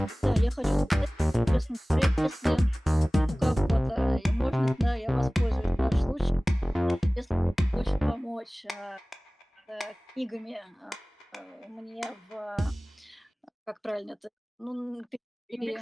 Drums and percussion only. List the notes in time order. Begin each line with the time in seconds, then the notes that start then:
0.09 open hi-hat, shaker
0.23 closed hi-hat, shaker
0.36 kick, closed hi-hat, shaker
0.51 closed hi-hat, shaker
0.64 open hi-hat, shaker
0.79 closed hi-hat, shaker
0.91 kick, clap, closed hi-hat, shaker
1.06 closed hi-hat, shaker
1.19 open hi-hat, shaker
1.34 closed hi-hat, shaker
1.47 kick, closed hi-hat, shaker
1.62 closed hi-hat, shaker
1.75 open hi-hat, shaker
1.90 closed hi-hat, shaker
2.03 kick, clap, closed hi-hat, shaker
2.18 closed hi-hat, shaker
2.31 open hi-hat, shaker
2.45 clap, closed hi-hat, shaker
2.59 kick, closed hi-hat, shaker
2.73 closed hi-hat, shaker
2.86 open hi-hat, shaker
3.01 closed hi-hat, shaker
3.14 kick, closed hi-hat, high tom, shaker
3.29 closed hi-hat, mid tom, shaker
3.42 mid tom, open hi-hat, shaker
3.57 closed hi-hat, floor tom, shaker
3.70 kick
4.25 finger snap, kick
4.68 finger snap
4.81 kick
5.36 finger snap, kick
5.92 kick
6.47 finger snap, kick
6.90 finger snap
7.03 kick
7.58 finger snap, kick
8.70 finger snap
9.12 finger snap
9.81 finger snap
10.92 finger snap
11.35 finger snap
12.03 finger snap
12.59 kick, floor tom, crash